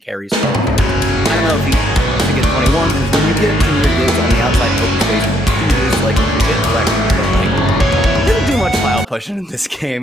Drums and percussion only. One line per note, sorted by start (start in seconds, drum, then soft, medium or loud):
0.32 snare medium
0.43 high tom medium
0.55 mid tom medium
0.67 floor tom medium
0.78 kick loud
0.78 ride medium
1.02 ride medium
1.25 snare loud
1.25 ride loud
1.50 ride medium
1.72 kick loud
1.72 ride loud
1.96 kick loud
1.96 ride medium
2.20 snare loud
2.20 ride loud
2.43 kick loud
2.43 ride medium
2.66 kick loud
2.66 ride loud
2.90 ride medium
3.13 snare loud
3.13 ride medium
3.37 ride medium
3.60 kick loud
3.60 ride medium
3.84 kick loud
3.84 ride medium
4.08 snare loud
4.08 ride loud
4.31 kick loud
4.31 ride medium
4.54 kick loud
4.54 crash loud
4.78 ride medium
5.01 snare loud
5.01 ride loud
5.24 ride medium
5.47 kick loud
5.47 ride medium
5.70 kick loud
5.70 ride medium
5.93 snare loud
5.93 ride loud
6.16 kick loud
6.16 ride medium
6.40 kick loud
6.40 ride loud
6.64 ride medium
6.87 snare loud
6.87 ride loud
7.10 kick loud
7.10 ride medium
7.22 snare soft
7.33 kick medium
7.46 high tom medium
7.58 mid tom medium
7.69 mid tom medium
7.80 kick medium
7.92 mid tom medium
8.04 kick loud
8.15 floor tom medium
8.27 kick loud
8.27 closed hi-hat medium
8.51 closed hi-hat medium
8.73 snare loud
8.73 closed hi-hat medium
8.97 closed hi-hat medium